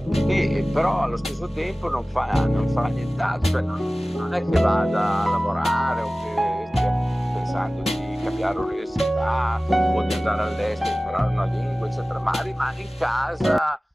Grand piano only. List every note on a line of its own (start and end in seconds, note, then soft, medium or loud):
0.00 0.11 D#3 soft
0.00 0.11 F#3 soft
0.00 0.12 A#3 soft
0.00 0.13 B3 soft
0.00 0.13 C#4 soft
0.06 2.30 E3 soft
0.06 2.32 G#3 soft
0.14 2.33 A3 soft
0.14 2.34 C#4 medium
2.33 4.53 C#3 soft
2.33 4.53 D#3 soft
2.33 4.54 A3 soft
2.33 4.54 C#4 soft
3.43 4.11 D#4 soft
3.79 4.36 F#4 soft
4.15 4.72 G#4 soft
4.48 8.94 E3 soft
4.48 8.95 F#3 soft
4.55 8.97 G#3 soft
4.55 8.99 B3 soft
4.55 5.23 E5 medium
5.26 5.65 B5 medium
5.66 6.39 A#5 medium
6.38 6.72 G#5 medium
6.77 8.55 F#5 medium
7.48 8.06 C#4 soft
7.86 8.55 D#4 soft
8.23 8.80 E4 soft
8.58 9.16 F#4 soft
9.00 9.67 C#5 medium
9.69 13.39 F#3 soft
9.69 13.41 G3 soft
9.69 13.42 B3 soft
9.69 13.42 C#4 soft
9.69 10.84 F#5 medium
10.81 13.00 G5 medium
13.40 13.58 F#3 soft
13.40 13.58 A#3 soft
13.40 13.58 B3 soft
13.45 13.58 C#4 medium
13.45 13.58 D#5 medium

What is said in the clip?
e però allo stesso tempo non fa, non fa nient'altro, cioè non, non, è che vada a lavorare o che stia pensando di cambiare università o di andare all'estero, imparare una lingua, eccetera, ma rimane in casa,